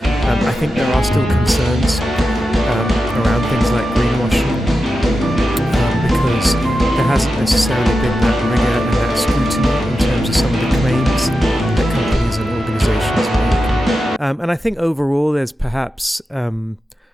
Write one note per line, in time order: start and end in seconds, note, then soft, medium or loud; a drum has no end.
0.04 0.22 D3 loud
0.04 0.23 D4 loud
0.04 kick loud
0.04 open hi-hat medium
0.23 0.40 G3 medium
0.23 0.41 G4 loud
0.23 kick loud
0.41 snare loud
0.41 open hi-hat medium
0.76 0.94 C3 medium
0.76 0.94 C4 medium
0.76 snare medium
0.94 1.46 G#3 loud
0.94 1.47 G#4 loud
0.94 kick loud
1.11 mid tom medium
1.30 floor tom medium
1.47 1.64 D3 medium
1.47 1.65 A3 medium
1.47 1.65 D4 loud
1.47 kick medium
1.47 snare loud
1.47 crash loud
1.66 1.82 D3 medium
1.66 1.82 A3 medium
1.66 ride medium
1.83 2.00 D3 medium
1.83 2.00 A3 medium
1.83 kick loud
1.83 snare loud
1.83 ride medium
1.98 2.18 D3 medium
1.98 2.18 F#4 medium
1.98 2.00 G#4 medium
1.98 ride medium
2.02 2.18 A3 medium
2.02 2.19 D4 loud
2.02 2.19 A4 medium
2.18 2.35 D3 medium
2.18 2.35 A3 medium
2.18 2.38 A4 medium
2.18 kick loud
2.18 snare loud
2.18 ride loud
2.23 2.37 F#4 medium
2.35 2.53 D3 medium
2.35 2.53 A3 medium
2.35 ride medium
2.41 2.56 F#4 medium
2.41 2.56 A4 medium
2.53 2.72 D3 loud
2.53 2.72 A3 medium
2.53 kick loud
2.53 snare medium
2.53 ride medium
2.58 2.73 D4 loud
2.58 2.74 D4 medium
2.58 2.75 F#4 medium
2.72 2.89 D3 medium
2.72 2.89 A3 medium
2.72 ride medium
2.78 2.92 D4 medium
2.78 2.93 F#4 medium
2.89 3.07 D3 medium
2.89 3.07 A3 loud
2.89 kick loud
2.89 snare loud
2.89 ride medium
2.93 3.08 D4 loud
2.93 3.09 D4 medium
2.93 3.10 F#4 medium
3.07 3.25 D3 medium
3.07 3.25 A3 medium
3.07 4.12 D4 medium
3.07 ride medium
3.24 3.42 D3 medium
3.24 3.42 A3 loud
3.24 kick loud
3.24 snare loud
3.24 ride medium
3.43 3.60 D3 medium
3.43 3.60 A3 medium
3.43 3.61 D4 loud
3.43 ride medium
3.61 3.76 D3 medium
3.61 3.77 A3 medium
3.61 kick loud
3.61 snare loud
3.61 ride loud
3.78 3.94 D3 medium
3.78 3.95 A3 medium
3.78 ride medium
3.96 4.13 D3 medium
3.96 4.13 A3 loud
3.96 4.14 D4 loud
3.96 kick loud
3.96 snare loud
3.96 ride medium
4.14 4.30 D3 medium
4.14 4.31 A3 medium
4.14 ride medium
4.32 4.49 C3 loud
4.32 4.49 E3 medium
4.32 4.50 G3 loud
4.32 kick loud
4.32 snare loud
4.32 ride medium
4.50 4.66 C3 medium
4.50 4.66 E3 medium
4.50 ride medium
4.67 4.82 C3 medium
4.67 4.83 E3 medium
4.67 kick medium
4.67 snare loud
4.67 ride medium
4.83 5.01 C3 medium
4.83 5.02 E3 medium
4.83 5.02 G3 loud
4.83 ride medium
5.03 5.19 C3 medium
5.03 5.20 E3 medium
5.03 kick loud
5.03 snare loud
5.03 ride loud
5.20 5.35 C3 medium
5.20 5.36 E3 medium
5.20 5.56 D4 medium
5.20 ride medium
5.36 5.54 C3 medium
5.36 5.55 E3 loud
5.36 5.55 G3 loud
5.36 kick loud
5.36 snare medium
5.36 ride medium
5.56 5.72 C3 medium
5.56 5.72 E3 medium
5.56 5.75 G4 medium
5.56 ride medium
5.73 5.90 C3 loud
5.73 5.91 E3 loud
5.73 5.91 G3 loud
5.73 6.09 A4 medium
5.73 kick loud
5.73 snare loud
5.73 ride medium
5.91 6.08 C3 medium
5.91 6.08 E3 medium
5.91 ride medium
6.09 6.26 C3 medium
6.09 6.27 E3 medium
6.09 6.28 C5 medium
6.09 kick loud
6.09 snare loud
6.09 ride medium
6.27 6.44 C3 medium
6.27 6.45 E3 loud
6.27 6.45 G3 medium
6.27 6.63 D5 medium
6.27 ride medium
6.45 6.61 C3 medium
6.45 6.62 E3 medium
6.45 kick loud
6.45 snare loud
6.45 ride medium
6.62 6.79 C3 medium
6.62 6.79 E3 medium
6.62 7.16 C5 medium
6.62 ride medium
6.80 6.97 C3 medium
6.80 6.98 E3 loud
6.80 6.99 G3 loud
6.80 kick loud
6.80 snare loud
6.80 ride medium
6.98 7.15 C3 medium
6.98 7.15 E3 medium
6.98 ride medium
7.16 7.33 D3 medium
7.16 7.34 A3 loud
7.16 7.34 D4 loud
7.16 kick loud
7.16 snare loud
7.16 ride medium
7.33 7.51 D3 medium
7.33 7.51 A3 medium
7.33 ride medium
7.51 7.68 D3 medium
7.51 7.68 A3 medium
7.51 kick loud
7.51 snare loud
7.51 ride medium
7.66 7.68 G#4 medium
7.66 ride medium
7.70 7.86 D3 medium
7.70 7.87 A3 medium
7.70 7.88 D4 medium
7.70 7.86 F#4 medium
7.70 7.87 A4 medium
7.86 8.03 D3 medium
7.86 8.04 A3 medium
7.86 8.04 F#4 medium
7.86 8.05 A4 medium
7.86 kick loud
7.86 snare loud
7.86 ride loud
8.04 8.21 D3 medium
8.04 8.21 A3 medium
8.04 8.22 F#4 medium
8.04 ride medium
8.08 8.23 A4 medium
8.22 8.39 D3 medium
8.22 8.39 A3 loud
8.22 8.39 D4 medium
8.22 8.39 D4 loud
8.22 8.39 F#4 medium
8.22 kick loud
8.22 snare loud
8.22 ride medium
8.39 8.56 D3 medium
8.39 8.57 A3 medium
8.39 8.57 D4 medium
8.39 8.57 F#4 medium
8.39 ride medium
8.56 8.74 D3 medium
8.56 8.75 A3 medium
8.56 8.75 D4 medium
8.56 8.75 D4 loud
8.56 8.76 F#4 medium
8.56 kick loud
8.56 snare loud
8.56 ride medium
8.74 8.92 D3 medium
8.74 8.91 A3 medium
8.74 9.79 D4 loud
8.74 ride medium
8.92 9.09 D3 medium
8.92 9.09 A3 medium
8.92 kick loud
8.92 snare loud
8.92 ride loud
9.10 9.27 D3 medium
9.10 9.28 A3 medium
9.10 9.28 D4 medium
9.10 ride medium
9.28 9.45 D3 medium
9.28 9.45 A3 medium
9.28 kick loud
9.28 snare loud
9.28 ride loud
9.46 9.62 D3 medium
9.46 9.62 A3 medium
9.46 ride medium
9.63 9.79 D3 medium
9.63 9.80 A3 loud
9.63 9.81 D4 loud
9.63 kick loud
9.63 snare loud
9.63 ride medium
9.80 9.97 D3 medium
9.80 9.97 A3 medium
9.80 ride medium
9.98 10.15 C3 medium
9.98 10.16 E3 medium
9.98 10.16 G3 loud
9.98 kick loud
9.98 snare loud
9.98 ride medium
10.18 10.33 C3 medium
10.18 10.34 E3 medium
10.18 ride medium
10.35 10.51 C3 medium
10.35 10.51 E3 medium
10.35 kick loud
10.35 snare loud
10.35 ride medium
10.54 10.69 C3 medium
10.54 10.70 E3 medium
10.54 10.70 G3 loud
10.54 ride medium
10.71 10.86 C3 medium
10.71 10.87 E3 medium
10.71 kick loud
10.71 snare loud
10.71 ride loud
10.88 11.04 C3 medium
10.88 11.04 E3 medium
10.88 ride medium
10.93 11.24 D4 medium
11.06 11.23 C3 loud
11.06 11.23 E3 medium
11.06 11.24 G3 loud
11.06 kick loud
11.06 snare loud
11.06 ride medium
11.23 11.40 C3 medium
11.23 11.40 E3 medium
11.23 11.42 G4 medium
11.23 ride medium
11.41 11.58 A2 medium
11.41 11.58 E3 loud
11.41 11.59 G3 loud
11.41 11.59 A4 medium
11.41 kick loud
11.41 snare loud
11.41 ride loud
11.59 11.75 A2 medium
11.59 11.75 E3 medium
11.59 11.77 F#4 medium
11.59 ride medium
11.77 11.93 A2 medium
11.77 11.93 E3 medium
11.77 kick loud
11.77 snare loud
11.77 ride medium
11.82 12.82 E4 medium
11.95 12.11 A2 medium
11.95 12.11 E3 medium
11.95 12.12 G3 medium
11.95 ride medium
12.12 kick loud
12.12 crash loud
12.81 13.16 D3 medium
12.81 13.04 A3 loud
12.81 13.02 D4 loud
12.81 kick loud
12.81 crash medium
12.85 12.98 F#4 loud
12.99 13.19 D4 medium
12.99 13.21 F#4 medium
13.04 13.18 A3 medium
13.16 13.86 D3 medium
13.16 13.73 A3 medium
13.16 13.70 D4 medium
13.16 snare loud
13.16 crash medium
13.21 13.68 F#4 loud
13.35 kick loud
13.51 kick loud
13.51 crash medium
13.69 13.89 D4 medium
13.69 13.90 F#4 medium
13.69 kick medium
13.74 13.88 A3 medium
13.86 14.17 D3 loud
13.86 14.07 A3 loud
13.86 14.05 D4 loud
13.86 snare loud
13.86 crash medium
13.92 14.02 F#4 loud
14.03 14.17 A3 medium
14.03 14.17 D4 medium
14.03 14.17 F#4 medium